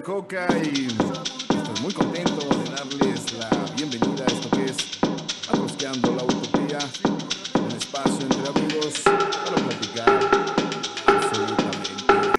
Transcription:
0.49 kick loud
0.49 shaker soft
0.64 shaker soft
0.75 shaker medium
0.89 shaker soft
1.00 kick loud
1.00 shaker soft
1.14 shaker soft
1.26 shaker medium
1.39 shaker soft
1.50 kick loud
1.50 shaker soft
1.65 shaker soft
1.76 shaker medium
1.90 shaker soft
2.01 kick loud
2.01 shaker soft
2.15 shaker soft
2.26 kick medium
2.26 shaker medium
2.40 shaker soft
2.51 kick loud
2.51 shaker soft
2.66 shaker soft
2.77 shaker medium
2.91 shaker soft
3.01 kick loud
3.01 shaker soft
3.16 shaker soft
3.27 shaker medium
3.41 shaker soft
3.52 kick loud
3.52 shaker soft
3.66 shaker soft
3.78 shaker medium
3.92 shaker soft
4.02 kick loud
4.02 shaker soft
4.17 shaker soft
4.27 kick medium
4.27 shaker medium
4.42 shaker soft
4.53 kick loud
4.53 shaker soft
4.67 shaker soft
4.79 shaker medium
4.92 shaker soft
5.03 kick loud
5.03 shaker soft
5.18 shaker soft
5.29 shaker medium
5.43 shaker soft
5.53 kick loud
5.53 shaker soft
5.68 shaker soft
5.80 shaker medium
5.93 shaker soft
6.04 kick loud
6.04 shaker soft
6.19 shaker soft
6.29 kick medium
6.29 shaker medium
6.44 shaker soft
6.54 kick loud
6.54 shaker soft
6.69 shaker soft
6.80 shaker medium
6.94 shaker soft
7.05 kick loud
7.05 shaker soft
7.19 shaker soft
7.31 shaker medium
7.45 shaker soft
7.55 kick loud
7.55 shaker soft
7.70 shaker soft
7.81 shaker medium
7.95 shaker soft
8.06 kick loud
8.06 shaker soft
8.20 shaker soft
8.31 kick medium
8.31 shaker medium
8.45 shaker soft
8.56 kick loud
8.56 closed hi-hat medium
8.56 shaker soft
8.70 closed hi-hat soft
8.70 shaker soft
8.82 shaker medium
8.95 closed hi-hat soft
8.95 shaker soft
9.06 kick loud
9.06 cross-stick medium
9.06 closed hi-hat medium
9.06 shaker soft
9.20 closed hi-hat soft
9.20 shaker soft
9.32 shaker medium
9.46 shaker soft
9.57 kick loud
9.57 closed hi-hat medium
9.57 shaker soft
9.71 closed hi-hat soft
9.71 shaker soft
9.83 shaker medium
9.96 shaker soft
10.07 kick loud
10.07 cross-stick medium
10.07 closed hi-hat medium
10.07 shaker soft
10.21 closed hi-hat soft
10.21 shaker soft
10.32 kick medium
10.32 cross-stick medium
10.32 shaker medium
10.47 shaker soft
10.58 kick loud
10.58 closed hi-hat medium
10.58 shaker soft
10.72 closed hi-hat soft
10.72 shaker soft
10.84 shaker medium
10.97 closed hi-hat soft
10.97 shaker soft
11.08 kick loud
11.08 cross-stick medium
11.08 closed hi-hat medium
11.08 shaker soft
11.22 closed hi-hat soft
11.22 shaker soft
11.34 shaker medium
11.48 shaker soft
11.59 kick loud
11.59 closed hi-hat medium
11.59 shaker soft
11.73 closed hi-hat soft
11.73 shaker soft
11.85 shaker medium
11.98 shaker soft
12.09 kick loud
12.09 cross-stick medium
12.09 closed hi-hat medium
12.09 shaker soft
12.23 closed hi-hat soft
12.23 shaker soft

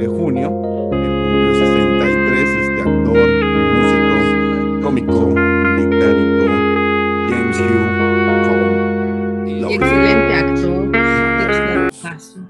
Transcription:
0.00 0.88 F#2 medium
0.00 0.91 G#3 medium
0.00 0.92 F4 medium
0.00 0.94 F#4 medium
0.00 0.64 A#4 medium
0.00 0.37 C5 medium
0.36 0.63 C5 soft
0.36 0.63 F5 medium
0.64 0.77 A#4 medium
0.64 0.77 D#5 medium
0.78 1.04 G#4 medium
0.78 1.04 C#5 medium
0.91 2.82 C#2 medium
0.91 2.82 C#3 medium
0.91 1.21 G#3 medium
0.91 1.21 C#4 medium
0.91 1.21 F4 medium
0.91 2.05 G#4 medium
0.91 1.22 C5 medium
1.33 1.53 G#3 medium
1.33 1.53 C#4 medium
1.33 1.53 F4 medium
1.33 1.54 G#4 medium
1.61 2.40 G#3 medium
1.61 2.40 C#4 medium
1.61 2.41 F4 medium
1.61 2.41 C5 loud
2.04 2.87 C5 loud
2.86 5.04 D#2 medium
2.86 5.04 D#3 medium
2.86 3.41 G#3 medium
2.86 3.42 C#4 medium
2.86 3.42 D#4 medium
2.86 3.42 A#4 loud
3.14 3.44 A#4 loud
3.42 5.09 G#4 loud
3.55 3.75 G#3 medium
3.55 3.76 C#4 medium
3.55 3.76 D#4 medium
3.55 3.76 A#4 medium
3.83 4.63 G#3 medium
3.83 4.63 C#4 medium
3.83 4.63 D#4 medium
3.83 4.63 A#4 medium
5.08 7.27 F2 medium
5.08 5.64 G#3 medium
5.08 5.64 C#4 medium
5.08 5.64 F4 medium
5.08 5.64 A#4 loud
5.37 5.62 F4 medium
5.64 5.77 F4 medium
5.77 5.97 G#3 medium
5.77 5.98 C#4 medium
5.77 5.98 F4 medium
5.77 5.98 A#4 medium
5.92 6.49 A#4 loud
6.05 6.85 G#3 medium
6.05 6.85 C#4 medium
6.05 6.85 F4 medium
6.05 6.85 G#4 medium
6.48 6.75 G#4 loud
6.76 7.27 G#4 loud
7.32 9.49 F#4 medium
7.58 9.77 F#2 medium
7.58 7.88 G#3 medium
7.58 7.88 F4 medium
7.58 7.88 F#4 medium
7.58 7.89 A#4 medium
8.00 8.20 G#3 medium
8.00 8.20 F4 medium
8.00 8.20 F#4 medium
8.00 8.20 A#4 medium
8.28 9.07 G#3 medium
8.28 9.08 F#4 medium
8.28 9.08 A#4 loud
8.28 9.07 F5 medium
9.80 11.89 C#2 medium
9.80 11.89 C#3 medium
9.80 10.00 C#4 medium
9.80 10.60 C#4 loud
9.80 10.01 F4 medium
9.80 10.01 G#4 medium
10.08 10.88 C#4 medium
10.08 10.88 F4 medium
10.08 10.88 G#4 medium
10.94 11.44 A#3 loud
11.48 11.78 G#3 loud
11.74 11.89 F#3 medium
11.74 11.89 C#4 medium
11.74 11.89 F4 medium
11.74 11.89 G#4 medium

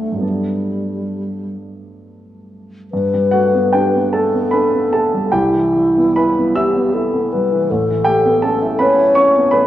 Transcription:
0.00 0.12 D2 soft
0.00 0.14 G3 soft
0.00 0.15 A3 soft
0.00 0.22 A3 soft
0.00 0.16 C4 soft
0.00 0.17 D4 soft
0.12 2.83 G2 soft
0.12 2.84 F#3 soft
0.18 2.85 A3 soft
0.18 2.87 B3 soft
0.22 1.56 G3 soft
0.22 2.88 D4 soft
2.91 5.29 G2 soft
2.91 4.09 B4 medium
3.14 3.46 G3 soft
3.31 3.66 A3 soft
3.31 3.71 F#4 soft
3.31 3.73 F#5 medium
3.55 3.86 B3 soft
3.73 4.06 D4 soft
3.73 4.11 G4 soft
3.73 4.13 G5 medium
3.96 4.26 B3 soft
4.13 4.45 A3 soft
4.13 5.34 A4 medium
4.13 4.50 A4 medium
4.13 4.52 A5 medium
4.34 4.65 B3 soft
4.51 4.84 D4 soft
4.51 4.89 B4 soft
4.51 4.91 B5 medium
4.74 5.05 B3 soft
4.93 5.25 A3 soft
4.93 5.30 A4 soft
4.93 5.32 A5 medium
5.14 5.33 G3 soft
5.32 7.65 C2 soft
5.32 6.57 E4 medium
5.32 6.11 G4 medium
5.32 6.15 G5 medium
5.55 5.87 E3 soft
5.76 6.08 G3 soft
5.98 6.29 B3 soft
6.16 6.48 E4 soft
6.16 6.53 B4 soft
6.16 6.55 B5 medium
6.38 6.68 B3 soft
6.55 6.87 E4 soft
6.55 6.95 G4 soft
6.55 7.65 E5 medium
6.55 7.69 E6 medium
6.76 7.06 B3 soft
6.93 7.24 E4 soft
6.93 7.33 A4 medium
7.14 7.43 B3 soft
7.32 7.62 G3 soft
7.32 7.71 B4 medium
7.53 7.70 E3 soft
7.70 9.66 A1 soft
7.70 8.80 A4 medium
7.90 8.18 E3 soft
8.04 8.35 A3 soft
8.04 8.40 G4 medium
8.04 8.42 G5 medium
8.25 8.54 B3 soft
8.42 8.72 C#4 soft
8.42 8.77 A4 medium
8.42 8.79 A5 medium
8.62 8.91 E4 soft
8.79 9.09 C#4 soft
8.79 9.14 B4 medium
8.79 9.62 C#5 medium
8.79 9.15 B5 medium
8.97 9.27 E4 soft
9.15 9.45 C#4 soft
9.15 9.50 C#5 medium
9.15 9.52 C#6 medium
9.36 9.64 B3 soft
9.51 9.66 A3 soft
9.51 9.66 B4 medium
9.51 9.66 B5 medium

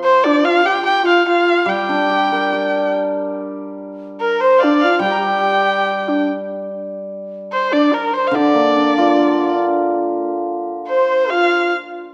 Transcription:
0.00 0.84 F3 medium
0.00 0.26 C5 medium
0.24 0.45 D4 medium
0.24 0.46 D5 medium
0.43 0.63 F4 medium
0.43 0.67 F5 medium
0.64 0.81 G4 medium
0.64 0.85 G5 medium
0.82 1.05 G4 medium
0.86 1.05 G5 medium
1.03 1.25 F4 medium
1.08 1.26 F5 medium
1.25 1.67 F4 medium
1.25 1.70 F5 medium
1.66 4.19 G3 medium
1.66 2.93 G4 medium
1.66 2.95 G5 medium
1.89 3.58 D4 soft
2.10 3.78 G4 soft
2.32 4.00 A#4 soft
2.53 4.20 D5 soft
4.20 4.39 A#4 medium
4.20 4.42 A#4 medium
4.41 4.60 C5 medium
4.41 4.65 C5 medium
4.59 4.82 D5 medium
4.59 4.61 F5 medium
4.63 4.85 D4 medium
4.81 5.03 F4 medium
4.81 5.01 F5 medium
4.99 7.49 G3 medium
4.99 5.12 G5 medium
5.04 5.16 G4 medium
5.11 6.25 G5 medium
5.11 5.15 A#5 medium
5.18 6.09 G4 medium
6.08 6.28 D4 medium
7.52 7.74 C5 medium
7.52 7.73 C5 medium
7.72 7.93 D4 medium
7.72 7.95 D5 medium
7.92 8.13 A#4 medium
7.92 8.15 A#4 medium
8.14 8.29 C5 medium
8.14 8.36 C5 medium
8.27 8.37 F5 medium
8.31 10.87 D3 medium
8.31 9.61 D4 medium
8.36 9.62 D5 medium
8.54 10.24 A#3 soft
8.76 10.46 D4 soft
8.98 10.68 F4 soft
9.19 10.89 A#4 soft
10.88 11.33 C5 medium
10.88 11.31 C5 medium
11.29 11.73 F4 medium
11.29 11.72 F5 medium

